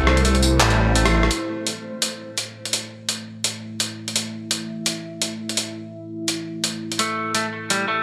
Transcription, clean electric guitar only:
0, 0, Header, 1, 2, 480
1, 0, Start_track
1, 0, Key_signature, 0, "minor"
1, 0, Tempo, 355030
1, 1774, Time_signature, 4, 2, 24, 8
1, 10843, End_track
2, 0, Start_track
2, 0, Title_t, "Clean electric guitar"
2, 0, Program_c, 0, 27
2, 0, Note_on_c, 0, 57, 84
2, 314, Note_off_c, 0, 57, 0
2, 335, Note_on_c, 0, 57, 77
2, 485, Note_off_c, 0, 57, 0
2, 819, Note_on_c, 0, 55, 85
2, 1276, Note_off_c, 0, 55, 0
2, 1295, Note_on_c, 0, 57, 79
2, 1754, Note_off_c, 0, 57, 0
2, 9457, Note_on_c, 0, 57, 78
2, 9915, Note_off_c, 0, 57, 0
2, 9933, Note_on_c, 0, 57, 73
2, 10084, Note_off_c, 0, 57, 0
2, 10418, Note_on_c, 0, 55, 80
2, 10635, Note_off_c, 0, 55, 0
2, 10655, Note_on_c, 0, 57, 94
2, 10843, Note_off_c, 0, 57, 0
2, 10843, End_track
0, 0, End_of_file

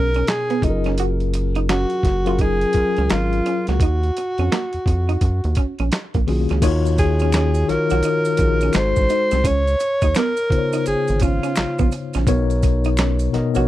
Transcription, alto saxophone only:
0, 0, Header, 1, 2, 480
1, 0, Start_track
1, 0, Key_signature, 6, "major"
1, 0, Tempo, 705882
1, 664, Time_signature, 4, 2, 24, 8
1, 9297, End_track
2, 0, Start_track
2, 0, Title_t, "Alto saxophone"
2, 0, Program_c, 0, 65
2, 0, Note_on_c, 0, 70, 93
2, 193, Note_on_c, 0, 68, 89
2, 203, Note_off_c, 0, 70, 0
2, 433, Note_on_c, 0, 63, 73
2, 443, Note_off_c, 0, 68, 0
2, 668, Note_off_c, 0, 63, 0
2, 1156, Note_on_c, 0, 66, 92
2, 1637, Note_on_c, 0, 68, 94
2, 1648, Note_off_c, 0, 66, 0
2, 2118, Note_on_c, 0, 65, 89
2, 2128, Note_off_c, 0, 68, 0
2, 2500, Note_off_c, 0, 65, 0
2, 2506, Note_on_c, 0, 66, 73
2, 4003, Note_off_c, 0, 66, 0
2, 4752, Note_on_c, 0, 68, 85
2, 5229, Note_on_c, 0, 70, 90
2, 5239, Note_off_c, 0, 68, 0
2, 5953, Note_on_c, 0, 72, 96
2, 5963, Note_off_c, 0, 70, 0
2, 6439, Note_on_c, 0, 73, 96
2, 6449, Note_off_c, 0, 72, 0
2, 6909, Note_on_c, 0, 70, 96
2, 6919, Note_off_c, 0, 73, 0
2, 7386, Note_off_c, 0, 70, 0
2, 7392, Note_on_c, 0, 68, 85
2, 7632, Note_on_c, 0, 65, 77
2, 7642, Note_off_c, 0, 68, 0
2, 8108, Note_off_c, 0, 65, 0
2, 9297, End_track
0, 0, End_of_file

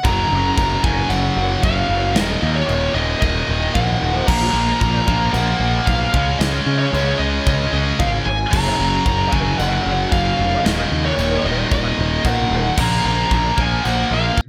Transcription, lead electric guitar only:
0, 0, Header, 1, 2, 480
1, 0, Start_track
1, 0, Key_signature, -6, "minor"
1, 0, Tempo, 530504
1, 34, Time_signature, 4, 2, 24, 8
1, 13038, End_track
2, 0, Start_track
2, 0, Title_t, "Lead electric guitar"
2, 0, Program_c, 0, 29
2, 45, Note_on_c, 0, 82, 115
2, 487, Note_off_c, 0, 82, 0
2, 505, Note_on_c, 0, 82, 114
2, 733, Note_off_c, 0, 82, 0
2, 760, Note_on_c, 0, 80, 104
2, 988, Note_on_c, 0, 78, 113
2, 1005, Note_off_c, 0, 80, 0
2, 1477, Note_off_c, 0, 78, 0
2, 1481, Note_on_c, 0, 77, 106
2, 1943, Note_on_c, 0, 75, 101
2, 1973, Note_off_c, 0, 77, 0
2, 2311, Note_off_c, 0, 75, 0
2, 2315, Note_on_c, 0, 73, 101
2, 2665, Note_off_c, 0, 73, 0
2, 2668, Note_on_c, 0, 75, 99
2, 2890, Note_off_c, 0, 75, 0
2, 2901, Note_on_c, 0, 75, 102
2, 3386, Note_on_c, 0, 78, 110
2, 3402, Note_off_c, 0, 75, 0
2, 3865, Note_on_c, 0, 82, 109
2, 3884, Note_off_c, 0, 78, 0
2, 4337, Note_off_c, 0, 82, 0
2, 4348, Note_on_c, 0, 82, 105
2, 4796, Note_off_c, 0, 82, 0
2, 4823, Note_on_c, 0, 78, 109
2, 5302, Note_off_c, 0, 78, 0
2, 5305, Note_on_c, 0, 77, 104
2, 5780, Note_on_c, 0, 75, 104
2, 5803, Note_off_c, 0, 77, 0
2, 6120, Note_off_c, 0, 75, 0
2, 6142, Note_on_c, 0, 73, 89
2, 6481, Note_off_c, 0, 73, 0
2, 6506, Note_on_c, 0, 75, 97
2, 6747, Note_off_c, 0, 75, 0
2, 6758, Note_on_c, 0, 75, 99
2, 6978, Note_off_c, 0, 75, 0
2, 6998, Note_on_c, 0, 75, 92
2, 7218, Note_off_c, 0, 75, 0
2, 7232, Note_on_c, 0, 77, 102
2, 7296, Note_off_c, 0, 77, 0
2, 7470, Note_on_c, 0, 80, 99
2, 7693, Note_off_c, 0, 80, 0
2, 7708, Note_on_c, 0, 82, 112
2, 8156, Note_off_c, 0, 82, 0
2, 8202, Note_on_c, 0, 82, 102
2, 8432, Note_on_c, 0, 80, 105
2, 8444, Note_off_c, 0, 82, 0
2, 8655, Note_off_c, 0, 80, 0
2, 8673, Note_on_c, 0, 78, 106
2, 9119, Note_off_c, 0, 78, 0
2, 9153, Note_on_c, 0, 77, 97
2, 9633, Note_on_c, 0, 75, 99
2, 9647, Note_off_c, 0, 77, 0
2, 9968, Note_off_c, 0, 75, 0
2, 10001, Note_on_c, 0, 73, 91
2, 10332, Note_off_c, 0, 73, 0
2, 10363, Note_on_c, 0, 75, 89
2, 10594, Note_off_c, 0, 75, 0
2, 10605, Note_on_c, 0, 75, 99
2, 11047, Note_off_c, 0, 75, 0
2, 11092, Note_on_c, 0, 78, 99
2, 11578, Note_off_c, 0, 78, 0
2, 11582, Note_on_c, 0, 82, 106
2, 11793, Note_off_c, 0, 82, 0
2, 11818, Note_on_c, 0, 82, 109
2, 12031, Note_off_c, 0, 82, 0
2, 12074, Note_on_c, 0, 82, 97
2, 12302, Note_off_c, 0, 82, 0
2, 12308, Note_on_c, 0, 80, 96
2, 12525, Note_off_c, 0, 80, 0
2, 12528, Note_on_c, 0, 78, 98
2, 12771, Note_off_c, 0, 78, 0
2, 12790, Note_on_c, 0, 77, 96
2, 13038, Note_off_c, 0, 77, 0
2, 13038, End_track
0, 0, End_of_file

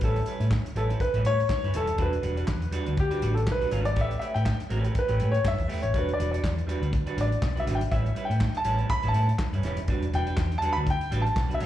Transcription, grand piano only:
0, 0, Header, 1, 2, 480
1, 0, Start_track
1, 0, Tempo, 493016
1, 17, Time_signature, 4, 2, 24, 8
1, 11344, End_track
2, 0, Start_track
2, 0, Title_t, "Grand piano"
2, 0, Program_c, 0, 0
2, 37, Note_on_c, 0, 69, 70
2, 251, Note_off_c, 0, 69, 0
2, 749, Note_on_c, 0, 69, 80
2, 802, Note_off_c, 0, 69, 0
2, 981, Note_on_c, 0, 71, 89
2, 1227, Note_off_c, 0, 71, 0
2, 1231, Note_on_c, 0, 73, 108
2, 1716, Note_on_c, 0, 69, 92
2, 1720, Note_off_c, 0, 73, 0
2, 1955, Note_off_c, 0, 69, 0
2, 1968, Note_on_c, 0, 71, 85
2, 2636, Note_off_c, 0, 71, 0
2, 2919, Note_on_c, 0, 67, 84
2, 3239, Note_off_c, 0, 67, 0
2, 3254, Note_on_c, 0, 69, 80
2, 3302, Note_off_c, 0, 69, 0
2, 3423, Note_on_c, 0, 71, 98
2, 3731, Note_off_c, 0, 71, 0
2, 3752, Note_on_c, 0, 74, 91
2, 3891, Note_off_c, 0, 74, 0
2, 3904, Note_on_c, 0, 76, 94
2, 4047, Note_off_c, 0, 76, 0
2, 4083, Note_on_c, 0, 76, 90
2, 4131, Note_off_c, 0, 76, 0
2, 4229, Note_on_c, 0, 79, 90
2, 4431, Note_off_c, 0, 79, 0
2, 4855, Note_on_c, 0, 71, 90
2, 5168, Note_off_c, 0, 71, 0
2, 5175, Note_on_c, 0, 73, 88
2, 5323, Note_off_c, 0, 73, 0
2, 5333, Note_on_c, 0, 76, 106
2, 5647, Note_off_c, 0, 76, 0
2, 5669, Note_on_c, 0, 73, 85
2, 5810, Note_off_c, 0, 73, 0
2, 5822, Note_on_c, 0, 71, 74
2, 5966, Note_off_c, 0, 71, 0
2, 5973, Note_on_c, 0, 74, 83
2, 6122, Note_off_c, 0, 74, 0
2, 6147, Note_on_c, 0, 74, 66
2, 6349, Note_off_c, 0, 74, 0
2, 7018, Note_on_c, 0, 74, 75
2, 7395, Note_on_c, 0, 76, 80
2, 7411, Note_off_c, 0, 74, 0
2, 7538, Note_off_c, 0, 76, 0
2, 7545, Note_on_c, 0, 79, 84
2, 7594, Note_off_c, 0, 79, 0
2, 7706, Note_on_c, 0, 76, 87
2, 8032, Note_on_c, 0, 79, 83
2, 8033, Note_off_c, 0, 76, 0
2, 8325, Note_off_c, 0, 79, 0
2, 8344, Note_on_c, 0, 81, 94
2, 8663, Note_on_c, 0, 83, 113
2, 8672, Note_off_c, 0, 81, 0
2, 8827, Note_off_c, 0, 83, 0
2, 8843, Note_on_c, 0, 81, 96
2, 9056, Note_off_c, 0, 81, 0
2, 9882, Note_on_c, 0, 79, 98
2, 10282, Note_off_c, 0, 79, 0
2, 10300, Note_on_c, 0, 81, 95
2, 10444, Note_off_c, 0, 81, 0
2, 10444, Note_on_c, 0, 83, 106
2, 10492, Note_off_c, 0, 83, 0
2, 10614, Note_on_c, 0, 79, 110
2, 10919, Note_on_c, 0, 81, 88
2, 10926, Note_off_c, 0, 79, 0
2, 11207, Note_off_c, 0, 81, 0
2, 11239, Note_on_c, 0, 76, 84
2, 11344, Note_off_c, 0, 76, 0
2, 11344, End_track
0, 0, End_of_file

